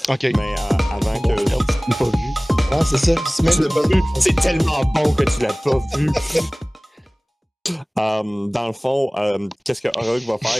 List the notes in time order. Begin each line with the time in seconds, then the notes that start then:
0.34 F1 C6, kick, shaker
0.57 open hi-hat, shaker
0.70 C2, closed hi-hat, shaker
0.79 A#5, kick, cross-stick, shaker
1.02 F1, open hi-hat, shaker
1.15 G#5, closed hi-hat, shaker
1.24 kick, shaker
1.38 cross-stick
1.46 F1, open hi-hat, shaker
1.60 D#1, closed hi-hat, high woodblock, shaker
1.69 kick, cross-stick, shaker
1.82 G#5, closed hi-hat
1.91 cross-stick, open hi-hat, high woodblock, shaker
2.05 closed hi-hat, shaker
2.14 F1 G#5, kick, shaker
2.36 open hi-hat, high woodblock, shaker
2.50 C2 C6, closed hi-hat, shaker
2.58 kick, cross-stick, shaker
2.72 cross-stick, open hi-hat
2.81 F1 D#6, open hi-hat, shaker
2.94 cross-stick, closed hi-hat, shaker
3.03 kick, shaker
3.17 C6, cross-stick
3.26 open hi-hat, high woodblock, shaker
3.39 F1, closed hi-hat, shaker
3.48 D#6, kick, cross-stick, shaker
3.62 closed hi-hat
3.70 C6, open hi-hat, shaker
3.84 C2, closed hi-hat, shaker
3.93 C2 A#5, kick, shaker
4.15 open hi-hat, shaker
4.29 G1, closed hi-hat, shaker
4.38 G5, kick, cross-stick, shaker
4.60 C2, open hi-hat, shaker
4.74 G5, closed hi-hat, shaker
4.82 kick, shaker
4.96 cross-stick
5.05 C2, open hi-hat, shaker
5.18 A#1, closed hi-hat, high woodblock, shaker
5.27 kick, cross-stick, shaker
5.41 G5, closed hi-hat
5.49 cross-stick, open hi-hat, high woodblock, shaker
5.63 closed hi-hat, shaker
5.72 C2 G5, kick, shaker
5.94 open hi-hat, high woodblock, shaker
6.08 G1 A#5, closed hi-hat, shaker
6.17 kick, cross-stick, shaker
6.30 cross-stick, open hi-hat
6.39 C2 C6, open hi-hat, shaker
6.53 cross-stick, closed hi-hat, shaker
6.61 kick, shaker
6.75 C6, cross-stick
6.84 open hi-hat, high woodblock, shaker
6.97 C2, closed hi-hat, shaker
7.06 A#5, kick, cross-stick, shaker
7.20 closed hi-hat
7.29 G#5, open hi-hat, shaker
7.42 C2, closed hi-hat, shaker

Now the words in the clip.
OK. Mais euh, avant que. tu l'as pas vu. Ouais, c'est ça. Même pas vu? C'est tellement bon que tu l'as pas vu. Um, dans le fond, um, qu'est-ce que Orog va faire?